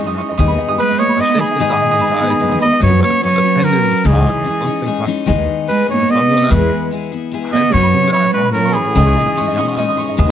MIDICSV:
0, 0, Header, 1, 6, 480
1, 0, Start_track
1, 0, Key_signature, 5, "minor"
1, 0, Tempo, 408441
1, 448, Time_signature, 3, 2, 24, 8
1, 12108, End_track
2, 0, Start_track
2, 0, Title_t, "Upright piano"
2, 0, Program_c, 0, 0
2, 0, Note_on_c, 0, 75, 75
2, 0, Note_on_c, 0, 85, 74
2, 78, Note_on_c, 0, 87, 99
2, 191, Note_off_c, 0, 85, 0
2, 208, Note_on_c, 0, 85, 77
2, 318, Note_off_c, 0, 75, 0
2, 336, Note_on_c, 0, 75, 74
2, 425, Note_off_c, 0, 87, 0
2, 443, Note_on_c, 0, 87, 96
2, 448, Note_off_c, 0, 85, 0
2, 452, Note_off_c, 0, 75, 0
2, 560, Note_on_c, 0, 83, 78
2, 678, Note_on_c, 0, 75, 75
2, 788, Note_off_c, 0, 87, 0
2, 805, Note_on_c, 0, 87, 110
2, 902, Note_off_c, 0, 83, 0
2, 920, Note_on_c, 0, 83, 76
2, 1024, Note_off_c, 0, 75, 0
2, 1041, Note_on_c, 0, 75, 75
2, 1145, Note_off_c, 0, 87, 0
2, 1162, Note_on_c, 0, 87, 104
2, 1265, Note_off_c, 0, 83, 0
2, 1282, Note_on_c, 0, 83, 80
2, 1391, Note_off_c, 0, 75, 0
2, 1408, Note_on_c, 0, 75, 86
2, 1509, Note_off_c, 0, 87, 0
2, 1527, Note_on_c, 0, 87, 100
2, 1633, Note_off_c, 0, 83, 0
2, 1650, Note_on_c, 0, 83, 80
2, 1759, Note_off_c, 0, 75, 0
2, 1777, Note_on_c, 0, 75, 73
2, 1878, Note_off_c, 0, 87, 0
2, 1889, Note_off_c, 0, 83, 0
2, 1892, Note_off_c, 0, 75, 0
2, 1896, Note_on_c, 0, 87, 102
2, 2002, Note_on_c, 0, 83, 76
2, 2130, Note_on_c, 0, 75, 72
2, 2230, Note_off_c, 0, 87, 0
2, 2248, Note_on_c, 0, 87, 108
2, 2347, Note_off_c, 0, 83, 0
2, 2364, Note_on_c, 0, 83, 85
2, 2461, Note_off_c, 0, 75, 0
2, 2478, Note_on_c, 0, 75, 72
2, 2577, Note_off_c, 0, 87, 0
2, 2595, Note_on_c, 0, 87, 94
2, 2687, Note_off_c, 0, 83, 0
2, 2704, Note_on_c, 0, 83, 77
2, 2813, Note_off_c, 0, 75, 0
2, 2831, Note_on_c, 0, 75, 75
2, 2938, Note_off_c, 0, 87, 0
2, 2956, Note_on_c, 0, 87, 94
2, 3052, Note_off_c, 0, 83, 0
2, 3070, Note_on_c, 0, 83, 73
2, 3175, Note_off_c, 0, 75, 0
2, 3193, Note_on_c, 0, 75, 72
2, 3318, Note_off_c, 0, 83, 0
2, 3320, Note_off_c, 0, 75, 0
2, 3321, Note_off_c, 0, 87, 0
2, 9089, Note_on_c, 0, 85, 95
2, 9204, Note_on_c, 0, 83, 79
2, 9332, Note_on_c, 0, 73, 75
2, 9424, Note_off_c, 0, 85, 0
2, 9442, Note_on_c, 0, 85, 102
2, 9551, Note_off_c, 0, 83, 0
2, 9568, Note_on_c, 0, 83, 84
2, 9659, Note_off_c, 0, 73, 0
2, 9677, Note_on_c, 0, 73, 74
2, 9784, Note_off_c, 0, 85, 0
2, 9802, Note_on_c, 0, 85, 95
2, 9909, Note_off_c, 0, 83, 0
2, 9927, Note_on_c, 0, 83, 80
2, 10029, Note_off_c, 0, 73, 0
2, 10047, Note_on_c, 0, 73, 80
2, 10149, Note_off_c, 0, 85, 0
2, 10167, Note_on_c, 0, 85, 96
2, 10267, Note_off_c, 0, 83, 0
2, 10284, Note_on_c, 0, 83, 78
2, 10383, Note_off_c, 0, 73, 0
2, 10401, Note_on_c, 0, 73, 70
2, 10523, Note_on_c, 0, 87, 99
2, 10526, Note_off_c, 0, 73, 0
2, 10528, Note_off_c, 0, 83, 0
2, 10529, Note_off_c, 0, 85, 0
2, 10646, Note_on_c, 0, 85, 74
2, 10773, Note_on_c, 0, 75, 76
2, 10872, Note_off_c, 0, 87, 0
2, 10890, Note_on_c, 0, 87, 99
2, 11000, Note_off_c, 0, 85, 0
2, 11018, Note_on_c, 0, 85, 83
2, 11115, Note_off_c, 0, 75, 0
2, 11133, Note_on_c, 0, 75, 76
2, 11235, Note_off_c, 0, 87, 0
2, 11252, Note_on_c, 0, 87, 101
2, 11355, Note_off_c, 0, 85, 0
2, 11373, Note_on_c, 0, 85, 78
2, 11478, Note_off_c, 0, 75, 0
2, 11495, Note_on_c, 0, 75, 82
2, 11601, Note_off_c, 0, 87, 0
2, 11618, Note_on_c, 0, 87, 94
2, 11712, Note_off_c, 0, 85, 0
2, 11730, Note_on_c, 0, 85, 77
2, 11838, Note_off_c, 0, 75, 0
2, 11856, Note_on_c, 0, 75, 77
2, 11957, Note_off_c, 0, 87, 0
2, 11971, Note_off_c, 0, 85, 0
2, 11975, Note_off_c, 0, 75, 0
2, 11975, Note_on_c, 0, 87, 100
2, 12108, Note_off_c, 0, 87, 0
2, 12108, End_track
3, 0, Start_track
3, 0, Title_t, "Trumpet"
3, 0, Program_c, 1, 56
3, 0, Note_on_c, 1, 68, 91
3, 174, Note_off_c, 1, 68, 0
3, 929, Note_on_c, 1, 71, 106
3, 1162, Note_on_c, 1, 73, 103
3, 1179, Note_off_c, 1, 71, 0
3, 1418, Note_on_c, 1, 75, 115
3, 1435, Note_off_c, 1, 73, 0
3, 1645, Note_on_c, 1, 68, 99
3, 1663, Note_off_c, 1, 75, 0
3, 3062, Note_off_c, 1, 68, 0
3, 3070, Note_on_c, 1, 75, 110
3, 3301, Note_off_c, 1, 75, 0
3, 3321, Note_on_c, 1, 73, 98
3, 3547, Note_off_c, 1, 73, 0
3, 3560, Note_on_c, 1, 73, 111
3, 3786, Note_off_c, 1, 73, 0
3, 3803, Note_on_c, 1, 73, 109
3, 4281, Note_on_c, 1, 70, 109
3, 4298, Note_off_c, 1, 73, 0
3, 4770, Note_on_c, 1, 68, 92
3, 4788, Note_off_c, 1, 70, 0
3, 5969, Note_off_c, 1, 68, 0
3, 6678, Note_on_c, 1, 71, 95
3, 6906, Note_off_c, 1, 71, 0
3, 6928, Note_on_c, 1, 73, 101
3, 7177, Note_on_c, 1, 75, 121
3, 7194, Note_off_c, 1, 73, 0
3, 7649, Note_off_c, 1, 75, 0
3, 7656, Note_on_c, 1, 71, 86
3, 8099, Note_off_c, 1, 71, 0
3, 8840, Note_on_c, 1, 75, 100
3, 9078, Note_on_c, 1, 73, 115
3, 9095, Note_off_c, 1, 75, 0
3, 9538, Note_off_c, 1, 73, 0
3, 9545, Note_on_c, 1, 73, 107
3, 9780, Note_off_c, 1, 73, 0
3, 9792, Note_on_c, 1, 71, 94
3, 10006, Note_off_c, 1, 71, 0
3, 10013, Note_on_c, 1, 70, 93
3, 10262, Note_on_c, 1, 68, 96
3, 10280, Note_off_c, 1, 70, 0
3, 11718, Note_off_c, 1, 68, 0
3, 12108, End_track
4, 0, Start_track
4, 0, Title_t, "Steel-string acoustic guitar"
4, 0, Program_c, 2, 25
4, 0, Note_on_c, 2, 56, 67
4, 0, Note_on_c, 2, 61, 71
4, 0, Note_on_c, 2, 63, 75
4, 0, Note_on_c, 2, 68, 76
4, 441, Note_on_c, 2, 51, 91
4, 448, Note_off_c, 2, 56, 0
4, 449, Note_off_c, 2, 61, 0
4, 452, Note_on_c, 2, 56, 96
4, 453, Note_off_c, 2, 63, 0
4, 458, Note_on_c, 2, 59, 93
4, 458, Note_on_c, 2, 63, 95
4, 462, Note_off_c, 2, 68, 0
4, 467, Note_on_c, 2, 68, 108
4, 916, Note_off_c, 2, 56, 0
4, 921, Note_on_c, 2, 56, 67
4, 924, Note_off_c, 2, 51, 0
4, 932, Note_off_c, 2, 59, 0
4, 937, Note_on_c, 2, 59, 74
4, 942, Note_off_c, 2, 63, 0
4, 947, Note_on_c, 2, 63, 70
4, 953, Note_off_c, 2, 68, 0
4, 958, Note_on_c, 2, 68, 68
4, 1369, Note_off_c, 2, 56, 0
4, 1384, Note_on_c, 2, 56, 64
4, 1392, Note_off_c, 2, 59, 0
4, 1393, Note_off_c, 2, 63, 0
4, 1397, Note_on_c, 2, 59, 65
4, 1402, Note_off_c, 2, 68, 0
4, 1408, Note_on_c, 2, 63, 67
4, 1416, Note_on_c, 2, 68, 67
4, 1620, Note_off_c, 2, 68, 0
4, 1634, Note_on_c, 2, 68, 56
4, 1635, Note_off_c, 2, 56, 0
4, 1640, Note_off_c, 2, 63, 0
4, 1642, Note_off_c, 2, 59, 0
4, 1654, Note_on_c, 2, 63, 47
4, 1667, Note_on_c, 2, 59, 49
4, 1868, Note_off_c, 2, 59, 0
4, 1869, Note_on_c, 2, 44, 88
4, 1870, Note_off_c, 2, 63, 0
4, 1872, Note_on_c, 2, 51, 88
4, 1878, Note_on_c, 2, 56, 94
4, 1881, Note_off_c, 2, 68, 0
4, 1883, Note_on_c, 2, 59, 83
4, 1884, Note_on_c, 2, 63, 97
4, 1893, Note_on_c, 2, 68, 101
4, 2323, Note_off_c, 2, 56, 0
4, 2336, Note_off_c, 2, 59, 0
4, 2337, Note_on_c, 2, 56, 76
4, 2349, Note_off_c, 2, 63, 0
4, 2350, Note_on_c, 2, 59, 77
4, 2358, Note_off_c, 2, 44, 0
4, 2359, Note_off_c, 2, 68, 0
4, 2360, Note_off_c, 2, 51, 0
4, 2363, Note_on_c, 2, 63, 73
4, 2374, Note_on_c, 2, 68, 80
4, 2573, Note_off_c, 2, 68, 0
4, 2585, Note_off_c, 2, 63, 0
4, 2587, Note_on_c, 2, 68, 66
4, 2592, Note_off_c, 2, 56, 0
4, 2593, Note_off_c, 2, 59, 0
4, 2600, Note_on_c, 2, 63, 60
4, 2608, Note_on_c, 2, 59, 55
4, 2618, Note_on_c, 2, 56, 51
4, 2804, Note_off_c, 2, 56, 0
4, 2815, Note_off_c, 2, 59, 0
4, 2818, Note_on_c, 2, 56, 67
4, 2826, Note_off_c, 2, 63, 0
4, 2829, Note_on_c, 2, 59, 67
4, 2837, Note_off_c, 2, 68, 0
4, 2841, Note_on_c, 2, 63, 67
4, 2849, Note_on_c, 2, 68, 80
4, 3044, Note_off_c, 2, 68, 0
4, 3057, Note_off_c, 2, 63, 0
4, 3058, Note_on_c, 2, 68, 65
4, 3065, Note_off_c, 2, 59, 0
4, 3072, Note_off_c, 2, 56, 0
4, 3072, Note_on_c, 2, 63, 55
4, 3079, Note_on_c, 2, 59, 54
4, 3087, Note_on_c, 2, 56, 49
4, 3298, Note_off_c, 2, 56, 0
4, 3303, Note_on_c, 2, 54, 86
4, 3310, Note_off_c, 2, 59, 0
4, 3312, Note_off_c, 2, 68, 0
4, 3314, Note_on_c, 2, 61, 85
4, 3317, Note_off_c, 2, 63, 0
4, 3321, Note_on_c, 2, 66, 84
4, 3326, Note_on_c, 2, 71, 100
4, 3764, Note_off_c, 2, 54, 0
4, 3778, Note_on_c, 2, 54, 62
4, 3789, Note_off_c, 2, 66, 0
4, 3791, Note_off_c, 2, 61, 0
4, 3795, Note_off_c, 2, 71, 0
4, 3796, Note_on_c, 2, 61, 63
4, 3803, Note_on_c, 2, 66, 67
4, 3809, Note_on_c, 2, 71, 73
4, 4011, Note_off_c, 2, 71, 0
4, 4025, Note_on_c, 2, 71, 56
4, 4027, Note_off_c, 2, 66, 0
4, 4033, Note_off_c, 2, 54, 0
4, 4041, Note_off_c, 2, 61, 0
4, 4041, Note_on_c, 2, 66, 49
4, 4056, Note_on_c, 2, 61, 49
4, 4254, Note_off_c, 2, 61, 0
4, 4256, Note_on_c, 2, 54, 60
4, 4266, Note_off_c, 2, 66, 0
4, 4268, Note_on_c, 2, 61, 68
4, 4270, Note_off_c, 2, 71, 0
4, 4280, Note_on_c, 2, 66, 69
4, 4284, Note_on_c, 2, 71, 63
4, 4484, Note_off_c, 2, 71, 0
4, 4498, Note_on_c, 2, 71, 54
4, 4499, Note_off_c, 2, 66, 0
4, 4512, Note_off_c, 2, 54, 0
4, 4513, Note_on_c, 2, 66, 50
4, 4517, Note_off_c, 2, 61, 0
4, 4531, Note_on_c, 2, 61, 48
4, 4751, Note_on_c, 2, 49, 89
4, 4752, Note_off_c, 2, 71, 0
4, 4755, Note_off_c, 2, 61, 0
4, 4759, Note_on_c, 2, 52, 88
4, 4760, Note_off_c, 2, 66, 0
4, 4767, Note_on_c, 2, 56, 82
4, 4769, Note_on_c, 2, 61, 90
4, 4773, Note_on_c, 2, 63, 86
4, 4775, Note_on_c, 2, 68, 91
4, 5219, Note_off_c, 2, 56, 0
4, 5220, Note_off_c, 2, 61, 0
4, 5224, Note_on_c, 2, 56, 61
4, 5234, Note_on_c, 2, 61, 69
4, 5235, Note_off_c, 2, 63, 0
4, 5239, Note_off_c, 2, 49, 0
4, 5240, Note_on_c, 2, 63, 71
4, 5243, Note_off_c, 2, 52, 0
4, 5251, Note_off_c, 2, 68, 0
4, 5256, Note_on_c, 2, 68, 79
4, 5442, Note_off_c, 2, 68, 0
4, 5456, Note_on_c, 2, 68, 67
4, 5457, Note_off_c, 2, 63, 0
4, 5471, Note_off_c, 2, 61, 0
4, 5471, Note_on_c, 2, 63, 64
4, 5475, Note_off_c, 2, 56, 0
4, 5485, Note_on_c, 2, 61, 59
4, 5493, Note_on_c, 2, 56, 53
4, 5690, Note_off_c, 2, 56, 0
4, 5699, Note_off_c, 2, 61, 0
4, 5704, Note_on_c, 2, 56, 65
4, 5707, Note_off_c, 2, 63, 0
4, 5712, Note_off_c, 2, 68, 0
4, 5713, Note_on_c, 2, 61, 79
4, 5721, Note_on_c, 2, 63, 80
4, 5731, Note_on_c, 2, 68, 78
4, 5923, Note_off_c, 2, 68, 0
4, 5935, Note_off_c, 2, 63, 0
4, 5937, Note_on_c, 2, 68, 69
4, 5949, Note_off_c, 2, 61, 0
4, 5949, Note_on_c, 2, 63, 63
4, 5956, Note_off_c, 2, 56, 0
4, 5963, Note_on_c, 2, 61, 61
4, 5976, Note_on_c, 2, 56, 59
4, 6178, Note_off_c, 2, 56, 0
4, 6181, Note_on_c, 2, 51, 93
4, 6183, Note_off_c, 2, 63, 0
4, 6190, Note_off_c, 2, 61, 0
4, 6192, Note_off_c, 2, 68, 0
4, 6192, Note_on_c, 2, 56, 101
4, 6195, Note_on_c, 2, 59, 99
4, 6197, Note_on_c, 2, 63, 111
4, 6205, Note_on_c, 2, 68, 115
4, 6664, Note_off_c, 2, 56, 0
4, 6669, Note_on_c, 2, 56, 67
4, 6675, Note_off_c, 2, 51, 0
4, 6678, Note_off_c, 2, 63, 0
4, 6682, Note_off_c, 2, 59, 0
4, 6687, Note_on_c, 2, 59, 73
4, 6692, Note_on_c, 2, 63, 70
4, 6701, Note_off_c, 2, 68, 0
4, 6706, Note_on_c, 2, 68, 66
4, 6901, Note_off_c, 2, 68, 0
4, 6915, Note_on_c, 2, 68, 53
4, 6918, Note_off_c, 2, 63, 0
4, 6919, Note_off_c, 2, 56, 0
4, 6928, Note_off_c, 2, 59, 0
4, 6932, Note_on_c, 2, 63, 52
4, 6943, Note_on_c, 2, 59, 50
4, 7140, Note_off_c, 2, 59, 0
4, 7145, Note_on_c, 2, 56, 62
4, 7150, Note_off_c, 2, 63, 0
4, 7154, Note_on_c, 2, 59, 66
4, 7158, Note_off_c, 2, 68, 0
4, 7164, Note_on_c, 2, 63, 66
4, 7173, Note_on_c, 2, 68, 72
4, 7626, Note_off_c, 2, 56, 0
4, 7633, Note_on_c, 2, 52, 78
4, 7636, Note_off_c, 2, 68, 0
4, 7639, Note_off_c, 2, 59, 0
4, 7640, Note_on_c, 2, 56, 87
4, 7643, Note_off_c, 2, 63, 0
4, 7644, Note_on_c, 2, 59, 91
4, 7648, Note_on_c, 2, 64, 93
4, 7650, Note_on_c, 2, 68, 97
4, 8107, Note_off_c, 2, 56, 0
4, 8121, Note_off_c, 2, 52, 0
4, 8121, Note_on_c, 2, 56, 68
4, 8129, Note_off_c, 2, 64, 0
4, 8130, Note_off_c, 2, 68, 0
4, 8131, Note_off_c, 2, 59, 0
4, 8136, Note_on_c, 2, 59, 67
4, 8143, Note_on_c, 2, 64, 63
4, 8150, Note_on_c, 2, 68, 68
4, 8352, Note_off_c, 2, 68, 0
4, 8365, Note_off_c, 2, 56, 0
4, 8366, Note_off_c, 2, 64, 0
4, 8366, Note_on_c, 2, 68, 57
4, 8373, Note_off_c, 2, 59, 0
4, 8380, Note_on_c, 2, 64, 54
4, 8392, Note_on_c, 2, 59, 48
4, 8600, Note_on_c, 2, 56, 66
4, 8601, Note_off_c, 2, 59, 0
4, 8608, Note_off_c, 2, 68, 0
4, 8610, Note_off_c, 2, 64, 0
4, 8615, Note_on_c, 2, 59, 74
4, 8624, Note_on_c, 2, 64, 76
4, 8632, Note_on_c, 2, 68, 80
4, 8832, Note_off_c, 2, 68, 0
4, 8845, Note_off_c, 2, 56, 0
4, 8846, Note_off_c, 2, 64, 0
4, 8847, Note_on_c, 2, 68, 58
4, 8853, Note_off_c, 2, 59, 0
4, 8860, Note_on_c, 2, 64, 50
4, 8874, Note_on_c, 2, 59, 42
4, 9079, Note_on_c, 2, 54, 85
4, 9084, Note_off_c, 2, 59, 0
4, 9088, Note_off_c, 2, 68, 0
4, 9088, Note_on_c, 2, 61, 93
4, 9093, Note_off_c, 2, 64, 0
4, 9097, Note_on_c, 2, 66, 94
4, 9103, Note_on_c, 2, 71, 94
4, 9543, Note_off_c, 2, 54, 0
4, 9557, Note_on_c, 2, 54, 62
4, 9564, Note_off_c, 2, 66, 0
4, 9565, Note_off_c, 2, 61, 0
4, 9570, Note_on_c, 2, 61, 67
4, 9577, Note_off_c, 2, 71, 0
4, 9578, Note_on_c, 2, 66, 70
4, 9590, Note_on_c, 2, 71, 70
4, 10014, Note_off_c, 2, 54, 0
4, 10025, Note_off_c, 2, 61, 0
4, 10028, Note_on_c, 2, 54, 65
4, 10038, Note_off_c, 2, 66, 0
4, 10039, Note_on_c, 2, 61, 65
4, 10047, Note_off_c, 2, 71, 0
4, 10052, Note_on_c, 2, 66, 64
4, 10062, Note_on_c, 2, 71, 61
4, 10513, Note_off_c, 2, 61, 0
4, 10515, Note_on_c, 2, 49, 84
4, 10518, Note_off_c, 2, 54, 0
4, 10521, Note_on_c, 2, 52, 84
4, 10522, Note_on_c, 2, 56, 83
4, 10527, Note_on_c, 2, 61, 86
4, 10528, Note_off_c, 2, 66, 0
4, 10531, Note_off_c, 2, 71, 0
4, 10532, Note_on_c, 2, 63, 97
4, 10536, Note_on_c, 2, 68, 98
4, 10989, Note_off_c, 2, 56, 0
4, 10994, Note_on_c, 2, 56, 74
4, 10996, Note_off_c, 2, 61, 0
4, 11004, Note_off_c, 2, 49, 0
4, 11007, Note_off_c, 2, 52, 0
4, 11010, Note_off_c, 2, 63, 0
4, 11010, Note_on_c, 2, 61, 76
4, 11015, Note_on_c, 2, 63, 83
4, 11020, Note_off_c, 2, 68, 0
4, 11024, Note_on_c, 2, 68, 84
4, 11226, Note_off_c, 2, 68, 0
4, 11237, Note_off_c, 2, 63, 0
4, 11240, Note_on_c, 2, 68, 60
4, 11243, Note_off_c, 2, 56, 0
4, 11247, Note_off_c, 2, 61, 0
4, 11251, Note_on_c, 2, 63, 65
4, 11261, Note_on_c, 2, 61, 60
4, 11270, Note_on_c, 2, 56, 51
4, 11457, Note_off_c, 2, 56, 0
4, 11471, Note_on_c, 2, 56, 68
4, 11474, Note_off_c, 2, 61, 0
4, 11483, Note_off_c, 2, 63, 0
4, 11486, Note_off_c, 2, 68, 0
4, 11488, Note_on_c, 2, 61, 81
4, 11497, Note_on_c, 2, 63, 77
4, 11504, Note_on_c, 2, 68, 76
4, 11705, Note_off_c, 2, 68, 0
4, 11719, Note_on_c, 2, 68, 64
4, 11722, Note_off_c, 2, 56, 0
4, 11723, Note_off_c, 2, 63, 0
4, 11725, Note_off_c, 2, 61, 0
4, 11737, Note_on_c, 2, 63, 58
4, 11740, Note_on_c, 2, 61, 54
4, 11754, Note_on_c, 2, 56, 55
4, 11948, Note_off_c, 2, 56, 0
4, 11952, Note_on_c, 2, 51, 99
4, 11958, Note_off_c, 2, 63, 0
4, 11962, Note_off_c, 2, 68, 0
4, 11962, Note_on_c, 2, 56, 106
4, 11963, Note_off_c, 2, 61, 0
4, 11967, Note_on_c, 2, 59, 108
4, 11972, Note_on_c, 2, 63, 114
4, 11976, Note_on_c, 2, 68, 111
4, 12108, Note_off_c, 2, 51, 0
4, 12108, Note_off_c, 2, 56, 0
4, 12108, Note_off_c, 2, 59, 0
4, 12108, Note_off_c, 2, 63, 0
4, 12108, Note_off_c, 2, 68, 0
4, 12108, End_track
5, 0, Start_track
5, 0, Title_t, "Cello"
5, 0, Program_c, 3, 42
5, 0, Note_on_c, 3, 52, 81
5, 171, Note_off_c, 3, 52, 0
5, 940, Note_on_c, 3, 56, 88
5, 1178, Note_on_c, 3, 58, 93
5, 1196, Note_off_c, 3, 56, 0
5, 1400, Note_on_c, 3, 59, 90
5, 1418, Note_off_c, 3, 58, 0
5, 1650, Note_on_c, 3, 51, 88
5, 1668, Note_off_c, 3, 59, 0
5, 3078, Note_off_c, 3, 51, 0
5, 3085, Note_on_c, 3, 59, 90
5, 3309, Note_off_c, 3, 59, 0
5, 3327, Note_on_c, 3, 54, 100
5, 3550, Note_off_c, 3, 54, 0
5, 3582, Note_on_c, 3, 58, 83
5, 3798, Note_off_c, 3, 58, 0
5, 3806, Note_on_c, 3, 54, 94
5, 4288, Note_off_c, 3, 54, 0
5, 4288, Note_on_c, 3, 54, 81
5, 4770, Note_on_c, 3, 52, 83
5, 4788, Note_off_c, 3, 54, 0
5, 5969, Note_off_c, 3, 52, 0
5, 6703, Note_on_c, 3, 56, 83
5, 6920, Note_off_c, 3, 56, 0
5, 6942, Note_on_c, 3, 58, 88
5, 7184, Note_on_c, 3, 59, 89
5, 7202, Note_off_c, 3, 58, 0
5, 7657, Note_off_c, 3, 59, 0
5, 7667, Note_on_c, 3, 56, 80
5, 8105, Note_off_c, 3, 56, 0
5, 8856, Note_on_c, 3, 59, 93
5, 9075, Note_on_c, 3, 54, 95
5, 9092, Note_off_c, 3, 59, 0
5, 9544, Note_off_c, 3, 54, 0
5, 9551, Note_on_c, 3, 54, 96
5, 9784, Note_off_c, 3, 54, 0
5, 9791, Note_on_c, 3, 56, 85
5, 10019, Note_off_c, 3, 56, 0
5, 10026, Note_on_c, 3, 54, 81
5, 10269, Note_on_c, 3, 52, 74
5, 10287, Note_off_c, 3, 54, 0
5, 11722, Note_off_c, 3, 52, 0
5, 12108, End_track
6, 0, Start_track
6, 0, Title_t, "Upright bass"
6, 0, Program_c, 4, 32
6, 453, Note_on_c, 4, 39, 110
6, 654, Note_off_c, 4, 39, 0
6, 3317, Note_on_c, 4, 42, 107
6, 3525, Note_off_c, 4, 42, 0
6, 4760, Note_on_c, 4, 37, 115
6, 4966, Note_off_c, 4, 37, 0
6, 6212, Note_on_c, 4, 39, 105
6, 6414, Note_off_c, 4, 39, 0
6, 7653, Note_on_c, 4, 40, 110
6, 7855, Note_off_c, 4, 40, 0
6, 9092, Note_on_c, 4, 42, 101
6, 9295, Note_off_c, 4, 42, 0
6, 10524, Note_on_c, 4, 37, 108
6, 10731, Note_off_c, 4, 37, 0
6, 11969, Note_on_c, 4, 39, 116
6, 12108, Note_off_c, 4, 39, 0
6, 12108, End_track
0, 0, End_of_file